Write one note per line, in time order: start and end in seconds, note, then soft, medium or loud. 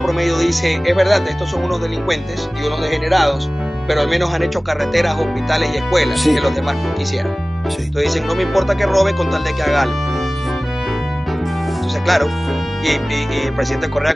0.07 0.42 D2 medium
0.07 0.70 D3 medium
0.07 0.49 A3 medium
0.07 0.75 C4 medium
0.07 0.86 F#4 medium
0.07 0.49 A4 loud
0.33 0.41 C4 medium
0.33 0.41 D4 medium
0.33 0.42 F#4 medium
0.33 0.42 A4 medium
0.48 0.83 E2 medium
0.48 0.74 B3 medium
0.48 0.74 B4 loud
0.73 0.81 C4 medium
0.73 0.89 C4 medium
0.73 0.82 D4 medium
0.73 0.82 F#4 medium
0.73 0.82 A4 medium
0.73 0.89 C5 medium
0.88 1.23 F#2 medium
0.88 1.52 A3 medium
0.88 1.67 C4 medium
0.88 1.67 F#4 medium
0.88 1.52 A4 loud
1.14 1.22 C4 medium
1.14 1.22 D4 medium
1.14 1.23 F#4 medium
1.14 1.23 A4 medium
1.29 1.52 D2 medium
1.55 1.68 E2 medium
1.55 2.07 A3 medium
1.55 1.63 C4 medium
1.55 2.10 C#4 medium
1.55 1.63 D4 medium
1.55 2.33 E4 medium
1.55 1.64 F#4 medium
1.55 2.07 A4 medium
1.55 1.64 C5 medium
1.70 2.04 A1 loud
1.70 2.33 A2 medium
1.96 2.04 C#4 medium
1.96 2.04 E4 medium
1.96 2.04 G4 medium
1.96 2.05 A4 medium
2.11 2.45 G1 medium
2.11 2.49 F#3 medium
2.11 2.51 C#4 medium
2.11 2.49 F#4 medium
2.36 2.44 C#4 medium
2.36 2.45 E4 medium
2.36 2.45 G4 medium
2.36 2.45 B4 medium
2.51 2.86 A1 medium
2.51 2.90 G3 medium
2.51 2.91 C#4 medium
2.51 2.91 E4 medium
2.51 2.90 G4 medium
2.77 2.85 C#4 medium
2.77 2.85 E4 medium
2.77 2.86 G4 medium
2.77 2.86 A4 medium
2.92 3.27 B1 loud
2.92 3.33 E3 medium
2.92 3.30 G3 medium
2.92 3.30 C#4 medium
2.92 3.33 E4 medium
3.18 3.26 C#4 medium
3.18 3.26 E4 medium
3.18 3.26 G4 medium
3.18 3.26 A4 medium
3.32 3.67 D2 medium
3.32 3.96 D3 medium
3.32 4.55 F#3 medium
3.32 4.50 A3 medium
3.32 4.51 D4 medium
3.32 4.55 F#4 medium
3.58 3.66 A3 medium
3.58 3.66 D4 medium
3.58 3.67 F#4 medium
3.58 3.67 A4 medium
3.73 4.07 C2 medium
3.98 4.06 A3 medium
3.98 4.07 D4 medium
3.98 4.07 F#4 medium
3.98 4.07 B4 medium
4.13 4.48 D2 medium
4.38 4.47 A3 medium
4.38 4.47 D4 medium
4.38 4.47 F#4 medium
4.38 4.48 A4 medium
4.54 4.88 F#1 medium
4.79 4.87 A3 medium
4.79 4.88 D4 medium
4.79 4.88 F#4 medium
4.79 4.88 B4 medium
4.95 5.29 G1 loud
4.95 5.57 G2 medium
4.95 5.33 G3 medium
4.95 5.36 B3 medium
4.95 5.35 D4 medium
4.95 5.33 G4 loud
5.19 5.24 B3 medium
5.19 5.24 D4 medium
5.19 5.25 F#4 medium
5.19 5.25 G4 medium
5.26 5.35 B3 medium
5.26 5.36 D4 medium
5.26 5.36 F#4 medium
5.26 5.36 G4 medium
5.35 5.70 A1 medium
5.35 5.76 B3 loud
5.35 5.74 D4 medium
5.35 5.73 F#4 medium
5.35 5.76 B4 loud
5.60 5.69 B3 medium
5.60 5.69 D4 medium
5.60 5.69 F#4 medium
5.60 5.70 A4 medium
5.75 6.10 B1 loud
5.75 6.38 B2 medium
5.75 6.54 B3 loud
5.75 6.53 D#4 medium
5.75 6.53 F#4 medium
5.75 6.54 B4 loud
6.00 6.09 B3 medium
6.00 6.09 D#4 medium
6.00 6.10 F#4 medium
6.00 6.10 A4 medium
6.16 6.38 D2 loud
6.41 6.55 D#2 medium
6.41 6.45 B3 medium
6.41 6.46 D#4 medium
6.41 6.46 F#4 medium
6.41 6.47 A4 loud
6.49 6.57 B3 medium
6.49 6.57 D#4 medium
6.49 6.57 F#4 medium
6.49 6.58 B4 medium
6.57 6.91 E2 medium
6.57 7.20 E3 medium
6.57 6.99 A3 loud
6.57 6.97 D4 medium
6.57 6.99 A4 loud
6.83 6.87 D4 medium
6.83 6.87 E4 medium
6.83 6.88 G4 medium
6.83 6.88 B4 medium
6.90 6.99 D4 medium
6.90 6.99 E4 medium
6.90 6.99 G4 medium
6.90 6.99 A4 medium
6.97 7.32 F#2 medium
6.97 7.75 G3 medium
6.97 7.75 B3 medium
6.97 7.75 D4 medium
6.97 7.75 G4 medium
7.24 7.31 D4 medium
7.24 7.32 E4 medium
7.24 7.32 G4 medium
7.24 7.32 D5 medium
7.38 7.72 E2 medium
7.64 7.72 D4 medium
7.64 7.72 E4 medium
7.64 7.72 G4 medium
7.64 7.73 A4 medium
7.78 8.00 D2 loud
8.04 8.17 E2 medium
8.04 8.08 D4 loud
8.04 8.09 E4 medium
8.04 8.09 G4 medium
8.04 8.09 B4 loud
8.11 8.19 D4 medium
8.11 8.19 E4 medium
8.11 8.19 G4 medium
8.11 8.20 B4 medium
8.18 8.53 A1 loud
8.18 8.82 A2 medium
8.18 8.57 A3 loud
8.18 8.96 C4 medium
8.18 8.59 E4 medium
8.18 8.57 A4 loud
8.44 8.48 C4 medium
8.44 8.49 E4 medium
8.44 8.49 G4 medium
8.44 8.49 A4 medium
8.51 8.60 C4 medium
8.51 8.60 E4 medium
8.51 8.60 G4 medium
8.51 8.61 B4 medium
8.59 8.94 C2 medium
8.59 9.01 B3 medium
8.59 9.00 E4 medium
8.59 9.00 G4 medium
8.59 9.01 B4 medium
8.85 8.93 C4 medium
8.85 8.93 E4 medium
8.85 8.94 G4 medium
8.85 8.94 B4 medium
9.00 9.34 E2 medium
9.00 9.82 C4 loud
9.00 9.77 E4 medium
9.00 9.77 G4 medium
9.00 9.82 C5 loud
9.25 9.33 C4 medium
9.25 9.34 E4 medium
9.25 9.34 G4 medium
9.25 9.34 A4 medium
9.40 9.62 C2 loud
9.66 9.79 C#2 medium
9.66 9.70 C4 medium
9.66 9.70 E4 medium
9.66 9.70 G4 medium
9.66 9.71 A4 medium
9.73 9.80 C4 medium
9.73 9.81 E4 medium
9.73 9.81 G4 medium
9.80 10.15 D2 loud
9.80 10.43 D3 medium
9.80 10.62 D4 loud
9.80 10.57 F#4 medium
9.80 10.57 A4 medium
9.80 10.62 D5 loud
10.06 10.10 C4 medium
10.06 10.11 D4 medium
10.06 10.11 F#4 medium
10.06 10.11 A4 medium
10.13 10.22 C4 medium
10.13 10.22 D4 medium
10.13 10.22 F#4 medium
10.13 10.22 A4 medium
10.21 10.55 C2 medium
10.46 10.54 C4 medium
10.46 10.55 D4 medium
10.46 10.55 F#4 medium
10.46 10.55 C5 medium
10.61 10.83 B1 medium
10.61 11.24 B2 medium
10.61 11.24 B3 loud
10.61 11.38 D#4 medium
10.61 11.38 F#4 medium
10.61 11.24 B4 loud
10.85 10.99 A1 medium
10.85 10.94 B3 medium
10.85 10.94 D#4 medium
10.85 10.95 G4 medium
10.85 10.95 A4 medium
11.01 11.23 D2 medium
11.26 11.39 D#2 loud
11.26 11.31 B3 medium
11.26 11.31 D#4 medium
11.26 11.31 G4 medium
11.26 11.32 A4 loud
11.33 11.41 B3 medium
11.33 11.41 D#4 medium
11.33 11.42 G4 medium
11.33 11.42 A4 medium
11.41 11.76 E2 loud
11.41 12.04 E3 medium
11.41 11.80 G3 medium
11.41 11.84 B3 medium
11.41 11.81 D4 medium
11.41 11.80 G4 medium
11.66 11.71 B3 medium
11.66 11.71 D4 medium
11.66 11.71 E4 medium
11.66 11.72 G4 medium
11.74 11.82 B3 medium
11.74 11.83 D4 medium
11.74 11.83 E4 medium
11.74 11.83 F#4 medium
11.81 12.16 F#2 medium
11.81 12.23 B3 medium
11.81 12.20 D4 medium
11.81 12.19 G4 medium
11.81 12.23 B4 medium
12.06 12.15 B3 medium
12.06 12.15 D4 medium
12.06 12.15 E4 medium
12.06 12.16 A4 medium
12.21 12.63 E2 loud
12.21 12.84 E3 medium
12.21 13.03 A#3 loud
12.21 12.99 D4 medium
12.21 12.99 G4 medium
12.21 13.03 A#4 loud
12.47 12.55 C4 medium
12.47 12.55 D4 medium
12.47 12.56 E4 medium
12.47 12.56 G#4 medium
12.62 12.84 G1 loud
12.87 13.00 G#1 medium
12.87 12.91 C4 loud
12.87 12.92 D4 medium
12.87 12.92 E4 medium
12.87 12.92 G#4 medium
12.94 13.02 C4 medium
12.94 13.02 D4 medium
12.94 13.03 E4 medium
12.94 13.03 G#4 medium
13.02 13.37 A1 loud
13.02 13.65 A2 medium
13.02 13.44 A3 medium
13.02 13.43 C4 medium
13.02 13.43 E4 medium
13.02 13.44 A4 medium
13.28 13.32 C4 medium
13.28 13.33 E4 medium
13.28 13.33 G4 medium
13.28 13.33 A4 medium
13.36 13.44 C4 medium
13.36 13.44 E4 medium
13.36 13.44 G4 medium
13.36 13.45 C5 medium
13.43 13.77 B1 medium
13.43 14.12 G3 medium
13.43 14.12 C4 medium
13.43 14.12 E4 medium
13.43 14.12 G4 medium
13.69 13.76 C4 medium
13.69 13.77 E4 medium
13.69 13.77 G4 medium
13.69 13.77 A4 medium
13.84 14.12 G1 medium
14.09 14.12 C4 medium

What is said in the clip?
promedio dice, es verdad, estos son unos delincuentes y unos degenerados, pero al menos han hecho carreteras, hospitales y escuelas Sí. que los demás nunca hicieron. sí, Entonces dicen, no me importa que robe con tal de que haga algo. Sí. Entonces, claro, y, y- y el presidente Correa